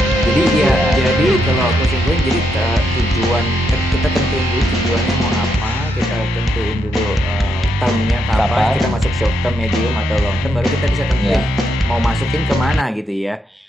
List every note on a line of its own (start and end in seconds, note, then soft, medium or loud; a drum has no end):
0.00 0.15 F1 loud
0.00 0.09 F2 medium
0.00 0.09 C3 medium
0.00 1.34 G#3 medium
0.00 0.07 F4 medium
0.00 1.35 C5 medium
0.00 kick loud
0.00 crash medium
0.07 0.16 F2 medium
0.07 0.17 C3 medium
0.07 0.14 C4 medium
0.07 0.14 F4 medium
0.12 0.22 C4 medium
0.12 0.22 F4 medium
0.12 kick loud
0.17 0.24 F2 medium
0.17 0.25 C3 medium
0.22 0.39 F1 loud
0.22 0.31 F2 medium
0.22 0.32 C3 medium
0.22 0.29 C4 medium
0.22 0.30 F4 medium
0.22 kick medium
0.22 crash medium
0.29 0.39 F2 medium
0.29 0.40 C3 medium
0.29 0.37 C4 medium
0.29 0.38 F4 medium
0.38 0.47 F2 medium
0.38 0.48 C3 medium
0.38 0.45 C4 medium
0.38 0.45 F4 medium
0.45 0.62 F1 loud
0.45 0.54 F2 medium
0.45 0.56 C3 medium
0.45 0.53 C4 medium
0.45 0.53 F4 medium
0.45 snare loud
0.45 crash medium
0.54 0.62 F2 medium
0.54 0.63 C3 medium
0.54 0.61 C4 medium
0.54 0.61 F4 medium
0.61 0.70 F2 medium
0.61 0.71 C3 medium
0.61 0.69 C4 medium
0.61 0.69 F4 medium
0.69 0.85 F1 medium
0.69 0.76 F2 medium
0.69 0.77 C3 medium
0.69 0.74 C4 medium
0.69 0.77 F4 medium
0.69 kick medium
0.69 crash medium
0.75 0.84 F2 medium
0.75 0.85 C3 medium
0.75 0.83 C4 medium
0.75 0.84 F4 medium
0.84 0.92 F2 medium
0.84 0.93 C3 medium
0.84 0.91 C4 medium
0.84 0.92 F4 medium
0.91 1.08 F1 medium
0.91 1.00 F2 medium
0.91 1.01 C3 medium
0.91 0.99 C4 medium
0.91 0.99 F4 medium
0.91 kick loud
0.91 snare medium
1.00 1.07 F2 medium
1.00 1.09 C3 medium
1.00 1.07 C4 medium
1.00 1.07 F4 medium
1.05 1.15 F2 medium
1.05 1.16 C3 medium
1.05 1.14 C4 medium
1.05 1.14 F4 medium
1.05 snare medium
1.14 1.31 F1 medium
1.14 1.23 F2 medium
1.14 1.24 C3 medium
1.14 1.22 C4 medium
1.14 1.22 F4 medium
1.14 high tom medium
1.23 1.29 F2 medium
1.23 1.32 C3 medium
1.23 1.30 C4 medium
1.23 1.30 F4 medium
1.27 1.37 F2 medium
1.27 1.37 C4 medium
1.27 1.38 F4 medium
1.27 high tom medium
1.32 1.40 C3 medium
1.37 1.54 F1 medium
1.37 1.45 F2 medium
1.37 1.47 C3 medium
1.37 1.45 C4 medium
1.37 1.46 F4 medium
1.37 mid tom medium
1.45 1.53 F2 medium
1.45 1.55 C3 medium
1.45 1.52 C4 medium
1.45 1.54 F4 medium
1.50 1.60 F2 medium
1.50 1.60 C4 medium
1.50 mid tom medium
1.54 1.63 C3 medium
1.54 1.61 F4 medium
1.61 1.77 E2 loud
1.61 1.68 F2 medium
1.61 1.70 C3 medium
1.61 1.68 C4 medium
1.61 1.69 F4 medium
1.61 floor tom loud
1.69 1.76 F2 medium
1.69 1.78 C3 medium
1.69 1.76 C4 medium
1.69 1.75 F4 medium
1.69 floor tom medium
1.76 1.84 F2 medium
1.76 1.86 C3 medium
1.76 1.84 C4 medium
1.76 1.83 F4 medium
1.83 2.02 F1 medium
1.83 2.76 F2 loud
1.83 2.56 F2 medium
1.83 2.76 C3 loud
1.83 2.53 C3 medium
1.83 2.79 F3 loud
1.83 kick loud
1.83 open hi-hat medium
1.88 2.53 F3 loud
2.07 2.25 F1 loud
2.07 kick medium
2.19 kick medium
2.30 2.48 F1 medium
2.30 snare loud
2.30 open hi-hat medium
2.53 2.72 F1 medium
2.53 3.68 F2 medium
2.53 3.68 C3 medium
2.53 3.68 F3 medium
2.76 2.94 F1 medium
2.76 3.66 F2 medium
2.76 3.68 C3 medium
2.76 3.69 F3 medium
2.76 kick loud
2.76 open hi-hat medium
3.00 3.17 F1 medium
3.00 kick medium
3.11 kick medium
3.22 3.41 F1 medium
3.22 snare loud
3.22 open hi-hat medium
3.46 3.63 F1 medium
3.68 3.87 F1 loud
3.68 4.59 F2 medium
3.68 4.37 F2 medium
3.68 4.61 C3 loud
3.68 4.38 C3 medium
3.68 4.61 F3 loud
3.68 kick loud
3.68 open hi-hat medium
3.72 4.36 F3 medium
3.92 4.10 F1 loud
3.92 kick medium
4.04 kick medium
4.15 4.33 F1 medium
4.15 snare loud
4.15 open hi-hat medium
4.37 4.56 F1 medium
4.37 5.54 F2 medium
4.37 5.53 C3 medium
4.37 5.52 F3 medium
4.60 4.79 F1 medium
4.60 5.52 F2 medium
4.60 5.53 C3 medium
4.60 5.54 F3 medium
4.60 kick loud
4.60 snare medium
4.73 snare medium
4.85 5.02 F1 medium
4.85 snare medium
4.96 snare medium
5.08 5.26 F1 medium
5.08 snare medium
5.20 snare medium
5.31 5.48 F1 medium
5.31 snare medium
5.43 snare medium
5.53 5.76 C1 medium
5.53 5.76 C2 medium
5.53 5.77 G2 medium
5.53 5.77 C3 medium
5.53 kick medium
5.53 crash medium
5.77 5.99 C1 medium
5.77 5.96 C2 medium
5.77 5.96 G2 medium
6.00 6.44 A#1 medium
6.00 6.46 A#2 medium
6.00 6.46 F3 medium
6.00 6.46 A#3 medium
6.00 snare loud
6.00 open hi-hat medium
6.46 6.69 C2 medium
6.46 6.69 G2 medium
6.46 6.70 C3 medium
6.46 kick loud
6.46 open hi-hat soft
6.70 6.92 C1 medium
6.70 6.89 C2 medium
6.70 6.89 G2 medium
6.93 7.15 C#1 medium
6.93 7.16 C#2 medium
6.93 7.16 G#2 medium
6.93 7.17 C#3 medium
6.93 snare loud
6.93 open hi-hat soft
7.16 7.60 F1 medium
7.16 7.62 F2 medium
7.16 7.63 C3 medium
7.16 7.63 F3 medium
7.16 kick medium
7.40 kick medium
7.40 open hi-hat soft
7.63 8.07 G1 medium
7.63 8.08 G2 medium
7.63 8.09 D3 medium
7.63 8.09 G3 medium
7.63 kick medium
7.86 snare loud
7.86 open hi-hat soft
8.09 8.31 C1 medium
8.09 8.32 C2 medium
8.09 8.32 G2 medium
8.09 8.32 C3 loud
8.09 kick medium
8.32 8.55 E1 medium
8.32 8.55 E2 medium
8.32 8.55 B2 medium
8.32 8.56 E3 medium
8.32 kick loud
8.32 open hi-hat soft
8.56 8.78 G1 medium
8.56 8.78 G2 medium
8.56 8.79 D3 medium
8.56 8.79 G3 medium
8.79 9.01 C1 medium
8.79 8.98 C2 medium
8.79 8.98 G2 medium
8.79 snare medium
8.79 open hi-hat soft
9.02 9.24 F1 medium
9.02 9.23 F2 medium
9.02 9.24 C3 medium
9.02 9.24 F3 loud
9.02 kick loud
9.24 9.47 F1 medium
9.24 9.47 F2 medium
9.24 9.47 C3 loud
9.24 9.48 F3 loud
9.24 kick medium
9.24 open hi-hat soft
9.48 9.70 F1 medium
9.48 9.67 F2 medium
9.48 9.67 C3 medium
9.71 10.15 D#2 medium
9.71 10.18 D#3 medium
9.71 10.18 A#3 medium
9.71 10.18 D#4 loud
9.71 snare loud
9.71 open hi-hat soft
10.18 10.40 F1 medium
10.18 10.40 F2 medium
10.18 10.41 C3 medium
10.18 10.42 F3 medium
10.18 kick loud
10.18 open hi-hat medium
10.41 10.63 F1 medium
10.41 10.60 F2 medium
10.41 10.61 C3 medium
10.64 10.87 F#1 medium
10.64 10.86 F#2 medium
10.64 10.87 C#3 loud
10.64 10.88 F#3 loud
10.64 snare medium
10.64 open hi-hat soft
10.86 11.31 A#1 medium
10.86 11.33 A#2 medium
10.86 11.33 F3 medium
10.86 11.33 A#3 medium
10.86 kick loud
11.11 kick loud
11.11 open hi-hat soft
11.33 11.78 C2 medium
11.33 11.79 C3 medium
11.33 11.80 G3 medium
11.33 11.80 C4 medium
11.33 kick medium
11.57 snare loud
11.57 open hi-hat soft
11.79 12.03 F1 medium
11.79 12.03 F2 medium
11.79 12.03 C3 medium
11.79 12.04 F3 medium
11.79 kick medium
12.03 12.26 A1 medium
12.03 12.26 A2 medium
12.03 12.26 E3 medium
12.03 12.27 A3 medium
12.03 kick loud
12.03 open hi-hat soft
12.26 12.49 C2 medium
12.26 12.50 C3 medium
12.26 12.50 G3 medium
12.26 12.50 C4 medium
12.50 12.72 F1 medium
12.50 12.70 F2 medium
12.50 12.70 C3 medium
12.50 snare loud
12.50 open hi-hat soft
12.74 12.81 A#1 medium
12.74 12.81 A#2 medium
12.74 12.81 F3 medium
12.74 12.81 A#3 medium
12.74 kick medium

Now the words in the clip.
Jadi ya, Iya. jadi kalau aku simpulin, jadi te- tujuan ter- kita tentuin dulu tujuannya mau apa, kita tentuin dulu eh, termnya kapan, Kapan? kita masuk short term, medium atau long term, baru kita bisa tentuin Iya. mau masukin ke mana gitu ya.